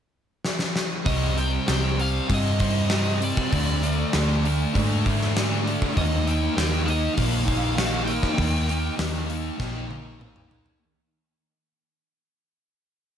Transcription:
0.45 snare
0.59 snare
0.76 snare
1.05 picked electric bass C2, distorted electric guitar C3 G3 C4, lead electric guitar D#5, kick, open hi-hat
1.36 distorted electric guitar G3 C4, lead electric guitar G5, open hi-hat
1.67 picked electric bass C2, distorted electric guitar C3 G3 C4, lead electric guitar G5, snare, open hi-hat
1.98 distorted electric guitar G3 C4, lead electric guitar F5, open hi-hat
2.28 picked electric bass G2, distorted electric guitar C3 G3 C4, kick, open hi-hat
2.33 lead electric guitar D#5
2.59 distorted electric guitar G3 C4, kick, open hi-hat
2.89 distorted electric guitar C3 G3 C4, snare, open hi-hat
3.20 distorted electric guitar G3 C4, lead electric guitar D5, open hi-hat
3.37 kick
3.51 picked electric bass D2, distorted electric guitar D3 A3 D4, kick, open hi-hat
3.83 distorted electric guitar A3 D4, open hi-hat
4.13 picked electric bass D2, distorted electric guitar D3 A3 D4, snare, open hi-hat
4.44 distorted electric guitar A3 D4, open hi-hat
4.74 picked electric bass G#2, distorted electric guitar D3 A3 D4, kick, open hi-hat
5.06 distorted electric guitar A3 D4, kick, open hi-hat
5.21 snare
5.36 distorted electric guitar D3 A3 D4, snare, open hi-hat
5.64 distorted electric guitar A3 D4, open hi-hat
5.82 kick
5.94 picked electric bass D#2, distorted electric guitar D#3 A#3 D#4, lead electric guitar D#5, kick, open hi-hat
6.26 distorted electric guitar A#3 D#4, lead electric guitar G5, open hi-hat
6.55 picked electric bass D#2, distorted electric guitar D#3 A#3 D#4, lead electric guitar G5, snare, open hi-hat
6.84 distorted electric guitar A#3 D#4, lead electric guitar D#5, open hi-hat
7.14 distorted electric guitar D#3 A#3 D#4, lead electric guitar F5, open hi-hat
7.18 picked electric bass A#1, kick
7.44 distorted electric guitar A#3 D#4, kick, open hi-hat
7.75 distorted electric guitar D#3 A#3 D#4, snare, open hi-hat
8.05 distorted electric guitar A#3 D#4, lead electric guitar G5, open hi-hat
8.22 kick, snare
8.37 picked electric bass D#2, distorted electric guitar D#3 A#3 D#4, kick, open hi-hat
8.68 distorted electric guitar A#3 D#4, open hi-hat
8.97 picked electric bass D#2, distorted electric guitar D#3 A#3 D#4, snare, open hi-hat
9.26 distorted electric guitar A#3 D#4, open hi-hat
9.57 picked electric bass A#1, distorted electric guitar D#3 A#3 D#4, kick, snare
9.88 distorted electric guitar A#3 D#4, high tom
10.19 distorted electric guitar D#3 A#3 D#4, mid tom
10.36 mid tom
10.48 distorted electric guitar A#3 D#4, floor tom
10.66 floor tom

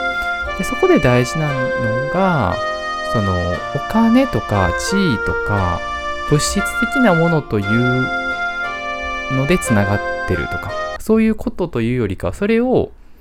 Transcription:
Already playing: twelve-string acoustic guitar F2 C3 F3 A3 C4 F4, accordion F5
0.11 twelve-string acoustic guitar F3 A3 C4 F4
0.44 twelve-string acoustic guitar F2 C3 F3 A3 C4 F4, accordion D5
1.13 twelve-string acoustic guitar F3 A3 C4 F4
1.47 twelve-string acoustic guitar F2 C3 F3 A3 C4 F4, accordion C5
2.15 twelve-string acoustic guitar F3 A3 C4 F4, accordion F5
2.49 twelve-string acoustic guitar F2 C3 F3 A3 C4 F4, accordion D#5
3.18 twelve-string acoustic guitar F3 A3 C4 F4
3.52 twelve-string acoustic guitar A#2 F3 A#3 D4, accordion D5
3.56 twelve-string acoustic guitar F4
4.21 twelve-string acoustic guitar F3 A#3 D4 F4
4.53 twelve-string acoustic guitar A#2 F3 A#3 D4 F4, accordion C5
4.88 accordion A#4
5.22 twelve-string acoustic guitar A#3 D4 F4
5.56 twelve-string acoustic guitar A#2 F3 A#3 D4 F4, accordion D5
6.26 twelve-string acoustic guitar F3 A#3 D4 F4
6.58 twelve-string acoustic guitar A#2 F3 A#3 D4 F4, accordion F5
7.27 twelve-string acoustic guitar A#3 D4 F4
7.61 twelve-string acoustic guitar F2 C3 F3 A3 C4 F4, accordion F5
8.30 twelve-string acoustic guitar F3 A3 C4 F4
8.63 twelve-string acoustic guitar F2 C3 F3 A3 C4 F4, accordion D5
9.32 twelve-string acoustic guitar F3 A3 C4 F4
9.65 twelve-string acoustic guitar F2 C3 F3 A3 C4 F4, accordion C5
10.33 twelve-string acoustic guitar F3 A3 C4 F4, accordion F5
10.68 twelve-string acoustic guitar F2 C3 F3 A3 C4 F4, accordion D#5

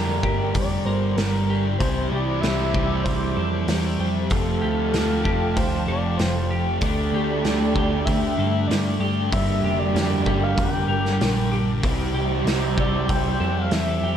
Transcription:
Already playing: picked electric bass F2, distorted electric guitar G2 D3 G3, overdriven electric guitar G2 D3 G3 A#3 D4 G4, clean electric guitar G4, analog synth pad G4 D5 A#5, soft synth lead A#4
0.22 picked electric bass G1, distorted electric guitar D3 G3, clean electric guitar G4, kick
0.53 picked electric bass F1, soft synth lead D5, kick, open hi-hat
0.85 picked electric bass G1, distorted electric guitar D3 G3, clean electric guitar A#4, soft synth lead C5
1.16 picked electric bass G1, distorted electric guitar G2 D3, soft synth lead A#4, snare, open hi-hat
1.21 distorted electric guitar G3
1.50 clean electric guitar G4
1.78 picked electric bass C2, distorted electric guitar C3 G3 C4, overdriven electric guitar C3 E3 G3, soft synth lead C5, analog synth pad C5 E5 D6, kick, open hi-hat
1.82 overdriven electric guitar C4 E4
2.09 picked electric bass C2, clean electric guitar G4, soft synth lead D5
2.41 picked electric bass C2, distorted electric guitar C3 G3 C4, soft synth lead E5, snare, open hi-hat
2.74 picked electric bass C2, distorted electric guitar G3 C4, clean electric guitar G4, kick
3.04 picked electric bass C2, soft synth lead C5, kick, open hi-hat
3.37 picked electric bass F2, distorted electric guitar G3 C4, clean electric guitar A4
3.67 picked electric bass E2, distorted electric guitar C3 G3 C4, snare, open hi-hat
3.99 picked electric bass F2, clean electric guitar G4
4.29 picked electric bass F1, distorted electric guitar F2 C3 F3, overdriven electric guitar F2 C3 F3, analog synth pad G4 F5 A5, soft synth lead A4, kick, open hi-hat
4.34 overdriven electric guitar A3 C4 F4
4.62 picked electric bass D2, clean electric guitar G4
4.93 picked electric bass D2, distorted electric guitar F2 C3 F3, snare, open hi-hat
5.24 picked electric bass F1, distorted electric guitar C3 F3, clean electric guitar G4, kick
5.56 picked electric bass D2, soft synth lead C5, kick, open hi-hat
5.87 picked electric bass F1, distorted electric guitar C3 F3, clean electric guitar A4, soft synth lead D5
6.17 picked electric bass F1, distorted electric guitar F2 C3 F3, soft synth lead C5, snare, open hi-hat
6.51 clean electric guitar G4
6.80 picked electric bass D2, distorted electric guitar D3 A3 D4, overdriven electric guitar D3 A3, analog synth pad A4 G5 D6, soft synth lead D5, kick, open hi-hat
6.84 overdriven electric guitar D4 G4
7.13 picked electric bass D2, clean electric guitar G4
7.43 picked electric bass D2, distorted electric guitar D3 A3 D4, snare, open hi-hat
7.75 picked electric bass D2, distorted electric guitar A3 D4, clean electric guitar G4, kick
8.05 picked electric bass D2, soft synth lead E5, kick, open hi-hat
8.37 picked electric bass G2, distorted electric guitar A3 D4, clean electric guitar A4
8.67 picked electric bass G2, distorted electric guitar D3 A3 D4, soft synth lead D5, open hi-hat
8.71 snare
8.99 picked electric bass G2, clean electric guitar G4
9.30 picked electric bass G1, overdriven electric guitar G2 D3 G3 A#3 D4 G4, distorted electric guitar G2 D3 G3, analog synth pad A#4 G5, soft synth lead E5, kick, open hi-hat
9.63 picked electric bass F1, clean electric guitar G4
9.79 soft synth lead D5
9.93 picked electric bass F2, distorted electric guitar G2 D3 G3, snare, open hi-hat
10.24 picked electric bass G1, distorted electric guitar D3 G3, clean electric guitar G4, kick
10.43 soft synth lead F5
10.57 picked electric bass F1, soft synth lead G5, kick, open hi-hat
10.88 picked electric bass G1, distorted electric guitar D3 G3, clean electric guitar A#4
11.06 snare
11.20 picked electric bass A#1, distorted electric guitar G2 D3 G3, snare, open hi-hat
11.52 clean electric guitar G4
11.82 picked electric bass C2, overdriven electric guitar C3 E3 G3 C4 G4, distorted electric guitar C3 G3 C4, analog synth pad C5 E5, kick, open hi-hat
12.13 picked electric bass C2, clean electric guitar G4
12.45 picked electric bass C2, distorted electric guitar C3 G3 C4, snare, open hi-hat
12.77 picked electric bass C2, distorted electric guitar G3 C4, clean electric guitar G4, soft synth lead D5, kick
13.09 picked electric bass C2, soft synth lead G5, kick, open hi-hat
13.40 picked electric bass F2, distorted electric guitar G3 C4, clean electric guitar A4
13.56 soft synth lead F5
13.71 picked electric bass E2, distorted electric guitar C3 G3 C4, soft synth lead E5, snare, open hi-hat
14.02 picked electric bass F2, clean electric guitar G4

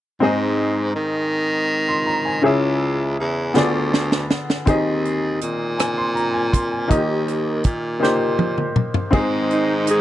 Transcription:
0.20 baritone saxophone G#2, upright piano G#2 C4 D#4 G#4 D#5
0.95 baritone saxophone D#3
1.88 upright piano C6
2.06 upright piano A#5
2.25 upright piano G#5
2.42 baritone saxophone C#2, upright piano C#3 C#4 E4 G#4 E5
3.19 baritone saxophone E2
3.54 baritone saxophone D2, upright piano D3 B3 F4 G#4 D5, snare
3.94 snare
4.12 snare
4.31 snare
4.50 snare
4.66 baritone saxophone D#2, upright piano D#3 C4 D#4 G#4 D#5, kick, closed hi-hat
5.05 closed hi-hat
5.41 baritone saxophone A#2, closed hi-hat
5.79 upright piano G#5, cross-stick, closed hi-hat
5.98 upright piano C6
6.15 upright piano A#5, closed hi-hat
6.33 upright piano G#5
6.52 upright piano C6, kick, closed hi-hat
6.72 upright piano G#5
6.88 baritone saxophone D#2, upright piano D#3 A#3 D#4 F4 D#5, kick, closed hi-hat
6.97 upright piano G4
7.28 cross-stick, closed hi-hat
7.64 baritone saxophone A#2, kick, closed hi-hat
8.00 upright piano A#3 D#4 G4 C5, snare
8.39 high tom
8.58 mid tom
8.76 mid tom
8.94 floor tom
9.11 upright piano G#2 C4 D#4 G#4 D#5, baritone saxophone G#2, string section D#3 G#3 C4 D#4, kick, crash
9.51 alto saxophone D#4, closed hi-hat
9.87 alto saxophone G#4, closed hi-hat

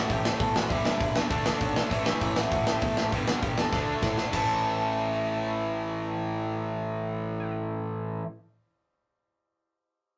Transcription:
Already playing: overdriven electric guitar A2 E3 A3, lead electric guitar F#5
0.10 picked electric bass A1, lead electric guitar G4 G5, kick, open hi-hat
0.24 picked electric bass A1, snare
0.40 picked electric bass E2, lead electric guitar A4 A5, kick, open hi-hat
0.54 picked electric bass A1, lead electric guitar F#4 F#5, snare
0.69 picked electric bass G1, overdriven electric guitar G2 D3 G3, lead electric guitar E4 E5, kick, open hi-hat
0.85 picked electric bass G1, snare
1.01 picked electric bass E1, kick, open hi-hat
1.15 picked electric bass E2, lead electric guitar D4 D5, snare
1.30 picked electric bass D2, overdriven electric guitar D3 A3 D4, kick, open hi-hat
1.46 snare
1.61 picked electric bass B1, kick, open hi-hat
1.76 snare
1.90 picked electric bass A1, overdriven electric guitar A2 E3 A3, lead electric guitar C#4 C#5, kick, open hi-hat
2.06 picked electric bass G2, lead electric guitar E4 E5, snare
2.21 picked electric bass A1, kick, open hi-hat
2.36 picked electric bass A1, lead electric guitar F#4 F#5, snare
2.52 picked electric bass A1, kick, open hi-hat
2.67 picked electric bass A1, lead electric guitar G4 G5, snare
2.82 picked electric bass E2, lead electric guitar A4 A5, kick, open hi-hat
2.97 picked electric bass A1, lead electric guitar G4 G5, snare
3.12 picked electric bass G1, overdriven electric guitar G2 D3 G3, kick, open hi-hat
3.27 picked electric bass G1, lead electric guitar F#4 F#5, snare
3.42 picked electric bass E1, lead electric guitar G4 G5, kick, open hi-hat
3.57 picked electric bass E2, lead electric guitar A4 A5, snare
3.72 picked electric bass D2, overdriven electric guitar D3 A3 D4, kick, snare
4.02 picked electric bass A2, kick, snare
4.17 snare
4.32 picked electric bass A1, overdriven electric guitar A2 E3 A3, lead electric guitar A5, kick, crash

